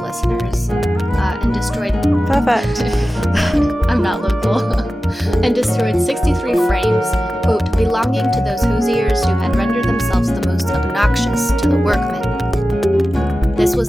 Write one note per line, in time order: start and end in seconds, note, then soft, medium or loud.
0.00 0.49 F4 medium
0.05 0.27 D#4 soft
0.05 0.27 F4 soft
0.05 0.27 A#4 soft
0.28 0.70 A#3 soft
0.28 0.70 D#4 soft
0.28 0.70 F4 medium
0.28 0.70 A#4 medium
0.69 1.10 G#2 medium
0.69 1.10 D#3 medium
0.69 1.10 G#3 medium
0.69 1.09 B3 medium
0.69 1.10 D#4 medium
0.69 0.98 G#4 medium
0.69 1.12 G#4 medium
0.97 1.10 A#4 medium
1.09 1.32 G#3 soft
1.09 1.32 B3 soft
1.09 1.31 D#4 soft
1.09 1.31 G#4 soft
1.09 1.33 B4 medium
1.31 1.49 G#3 soft
1.31 1.50 B3 soft
1.31 1.51 D#4 soft
1.31 1.51 G#4 soft
1.31 1.51 A#4 medium
1.50 1.93 G#3 medium
1.50 1.92 B3 soft
1.50 1.92 D#4 soft
1.50 1.93 G#4 medium
1.50 1.72 B4 medium
1.70 2.15 D#5 medium
1.92 2.34 G#2 medium
1.92 2.35 D#3 medium
1.92 2.32 G#3 medium
1.92 2.33 B3 medium
1.92 2.33 D#4 medium
1.92 2.34 G#4 medium
2.14 2.35 B4 medium
2.33 2.55 G#3 soft
2.33 2.54 B3 medium
2.33 2.54 D#4 soft
2.33 2.54 G#4 soft
2.33 2.57 A#4 medium
2.55 2.74 G#3 soft
2.55 2.75 B3 soft
2.55 2.75 D#4 soft
2.55 2.76 G#4 soft
2.55 2.73 G#4 medium
2.74 2.97 G#3 soft
2.74 2.97 B3 medium
2.74 2.96 D#4 medium
2.74 3.04 G#4 medium
2.74 2.96 G#4 medium
2.97 3.15 G#3 soft
2.97 3.16 B3 soft
2.97 3.16 D#4 soft
2.97 3.17 G#4 soft
3.14 3.59 A#2 medium
3.14 3.59 F3 medium
3.14 3.57 G#3 medium
3.14 3.57 D4 medium
3.14 3.58 F4 medium
3.14 3.36 A#4 medium
3.14 3.59 A#4 medium
3.38 3.60 D#5 medium
3.58 3.80 G#3 soft
3.58 3.80 D4 medium
3.58 3.79 F4 soft
3.58 3.78 A#4 soft
3.58 4.02 D5 medium
3.79 4.00 G#3 soft
3.79 4.01 D4 soft
3.79 4.01 F4 soft
3.79 4.01 A#4 soft
4.00 4.23 G#3 medium
4.00 4.23 D4 medium
4.00 4.22 F4 medium
4.00 4.22 A#4 medium
4.00 4.21 A#4 medium
4.20 4.41 D4 soft
4.20 4.41 F4 soft
4.20 4.41 A#4 soft
4.20 4.77 D5 medium
4.25 4.40 G#3 soft
4.42 4.84 A#2 medium
4.42 4.84 F3 medium
4.42 4.83 G#3 medium
4.42 4.83 D4 medium
4.42 4.84 F4 medium
4.42 4.84 A#4 medium
4.84 5.24 G#3 soft
4.84 5.24 D4 soft
4.84 5.25 F4 medium
4.84 5.26 A#4 medium
5.03 5.12 A#4 medium
5.24 5.67 G#3 soft
5.24 5.67 D4 medium
5.24 5.67 F4 medium
5.24 5.54 G#4 medium
5.24 5.69 A#4 medium
5.68 6.09 D#3 medium
5.68 6.07 F#3 medium
5.68 6.07 D#4 medium
5.68 6.08 F#4 medium
5.68 6.09 A#4 medium
6.07 6.47 F#3 soft
6.07 6.47 D#4 soft
6.07 6.30 D#4 medium
6.07 6.48 F#4 soft
6.07 6.48 A#4 medium
6.28 6.49 A#4 medium
6.48 6.90 F#3 medium
6.48 6.90 D#4 soft
6.48 6.91 F#4 medium
6.48 6.92 A#4 medium
6.48 6.60 D#5 medium
6.59 6.73 B4 medium
6.72 7.97 A#4 medium
6.91 7.33 D#3 medium
6.91 7.32 F#3 medium
6.91 7.32 D#4 medium
6.91 7.33 F#4 medium
6.91 7.34 A#4 medium
7.32 7.54 F#3 soft
7.32 7.53 D#4 medium
7.32 7.53 F#4 soft
7.32 7.52 A#4 medium
7.53 7.75 D#4 soft
7.53 7.74 F#4 soft
7.53 7.74 A#4 soft
7.75 8.15 F#3 medium
7.75 8.17 D#4 medium
7.75 8.15 F#4 medium
7.75 8.15 A#4 medium
8.16 8.56 F#3 medium
8.16 8.58 C#4 medium
8.16 8.58 F#4 medium
8.16 8.58 A#4 medium
8.57 9.00 F#3 medium
8.57 9.01 C#4 medium
8.57 9.00 F#4 medium
8.57 8.79 A#4 medium
8.57 9.01 A#4 soft
8.80 9.24 G#4 medium
9.01 9.22 F#3 medium
9.01 9.22 C#4 medium
9.01 9.22 F#4 medium
9.01 9.22 A#4 medium
9.23 9.43 C#4 soft
9.23 9.42 F#4 medium
9.23 9.43 F#4 soft
9.23 9.43 A#4 medium
9.43 9.85 C#3 medium
9.43 9.84 G#3 medium
9.43 9.86 C#4 medium
9.43 9.85 F4 medium
9.43 9.85 G#4 medium
9.43 10.43 C#5 medium
9.85 10.06 G#3 medium
9.85 10.06 C#4 medium
9.85 10.06 F4 medium
9.85 10.06 G#4 medium
10.08 10.26 C#4 soft
10.08 10.26 F4 soft
10.08 10.27 G#4 soft
10.27 10.68 G#3 medium
10.27 10.68 C#4 medium
10.27 10.68 F4 medium
10.27 10.68 G#4 medium
10.65 11.08 D#3 medium
10.65 11.08 F#3 medium
10.65 11.09 C#4 medium
10.65 11.09 D#4 medium
10.65 10.95 A#4 medium
10.69 11.09 A#4 medium
10.99 11.30 B4 medium
11.09 11.48 F#3 medium
11.09 11.49 C#4 medium
11.09 11.49 D#4 medium
11.09 11.49 A#4 medium
11.28 11.70 A#4 medium
11.49 11.70 F#3 medium
11.49 11.68 C#4 medium
11.49 11.68 D#4 medium
11.49 11.67 A#4 medium
11.69 11.87 C#4 soft
11.69 11.88 D#4 soft
11.69 11.90 G#4 medium
11.69 11.88 A#4 soft
11.88 12.31 C#3 medium
11.88 12.29 G#3 medium
11.88 12.31 C#4 medium
11.88 12.30 F#4 medium
11.88 12.20 F#4 medium
11.88 12.31 G#4 medium
12.20 12.50 A#4 medium
12.30 12.70 G#3 soft
12.30 12.71 C#4 soft
12.30 12.71 F#4 medium
12.30 12.71 G#4 soft
12.53 12.92 G#4 medium
12.71 12.94 G#3 medium
12.71 12.93 C#4 medium
12.71 12.93 F4 medium
12.71 12.92 G#4 medium
12.93 13.15 C#4 soft
12.93 13.14 F4 soft
12.93 13.13 G#4 soft
13.14 13.57 E3 medium
13.14 13.54 G#3 medium
13.14 13.55 B3 medium
13.14 13.55 G#4 medium
13.14 13.56 C#5 medium
13.56 13.76 G#3 medium
13.56 13.76 B3 medium
13.56 13.76 G#4 medium
13.56 13.76 C#5 medium